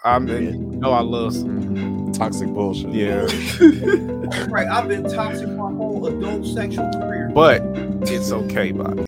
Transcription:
0.10 E2
0.22 G3
0.36 B3 E4
0.48 B2
0.60 G3
0.74 B2
0.85 B3 E4
0.99 G3
1.23 B2
1.34 B3 E4
1.46 G3
1.57 G2
1.70 G3
1.82 B3 D4
1.95 D3
2.07 G3
2.20 D3
2.34 B3 D4
2.45 G3
2.70 D3
2.84 B3 D4
2.95 G3
3.07 E2 G4
3.22 G3
3.35 B3 G4
3.47 B2
3.60 G3
3.73 B2
3.83 B3 G4 A4
3.96 G3
4.08 B4
4.23 B2
4.36 B3 G4
4.47 G3
4.57 G2 E5
4.70 G3
4.83 B3 G4
4.96 D3
5.05 G3 D5
5.18 D3
5.31 B3 G4
5.46 G3
5.69 D3
5.81 B3 G4
5.95 G3
6.07 D#2 A#4
6.19 G3
6.33 D#4 G4
6.44 A#2
6.58 G3
6.69 A#2
6.78 D#4 G4 F5
6.92 G3
7.01 D#5
7.17 A#2
7.29 D#4 G4
7.40 G3
7.49 C2 D5
7.64 G3
7.77 D#4 G4
7.88 G2
8.02 G3 C5
8.14 G2
8.28 D#4 G4
8.40 G3
8.63 G2
8.75 D#4 G4
8.87 G3
8.97 E2 B4

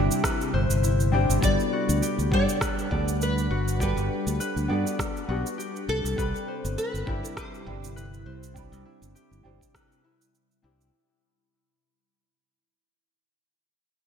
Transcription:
Already playing: C3 G3 C4 D4 E4 G4 B4 C5 E5
0.11 cabasa
0.24 B4, kick, cross-stick, cabasa
0.41 cabasa
0.54 G1 C5
0.70 G1, cabasa
0.83 E4, cabasa
1.00 cabasa
1.12 C4 D4 E4 G4 C5
1.30 G1, cabasa
1.41 G1 G3 B3 D4 F#4 B4 D5 F#5, kick, cabasa
1.45 A4
1.60 cabasa
1.73 F#4
1.89 D2, cabasa
2.02 G4, cabasa
2.19 D2, cabasa
2.31 G2 G3 B3 D4 A4 D5 F#5, kick
2.49 cabasa
2.61 B4, kick, cross-stick, cabasa
2.79 cabasa
2.90 D2 B3 D4 F#4 G4 A4 D5, kick
3.08 cabasa
3.21 B4, cabasa
3.38 cabasa
3.50 G1 F#4
3.68 cabasa
3.79 G3 B3 D4 G4 B4 F#5, kick, cabasa
3.83 A4
3.97 G1, cabasa
4.27 D2, cabasa
4.40 B4, cabasa
4.56 D2, cabasa
4.68 G2 B3 D4 F#4 G4 A4 D5
4.87 cabasa
4.99 kick, cross-stick, cabasa
5.17 cabasa
5.28 B1 B3 D4 F#4 G4 A4
5.46 cabasa
5.58 G4, cabasa
5.76 cabasa
5.88 C2 C3 E4 A4
6.04 C2, cabasa
6.16 C2 C4 D4 E4 G4 B4, kick, cabasa
6.20 B5
6.36 cabasa
6.48 C5
6.65 G1, cabasa
6.78 B4, cabasa
6.94 G1, cabasa
7.06 G1 C4 D4 E4 G4 B5, kick
7.25 cabasa
7.37 G4 C5, kick, cross-stick, cabasa
7.54 cabasa
7.66 G1 C4 D4 E4 G4 B4, kick
7.84 cabasa
7.96 B4, cabasa
8.14 cabasa
8.26 C2 C5
8.43 cabasa
8.54 C4 D4 E4 G4, kick, cabasa
8.58 B5
8.72 C2, cabasa
8.85 E4
9.02 G1, cabasa
9.15 G4, cabasa
9.31 G1, cabasa
9.43 G1 C4 D4 E4 G4 C5
9.61 kick, cabasa
9.75 B4, kick, cross-stick, cabasa
9.92 cabasa
10.04 E4
10.21 cabasa
10.35 cabasa
10.51 cabasa
10.62 C2 C4 D4 E4 G4 C5
10.81 cabasa

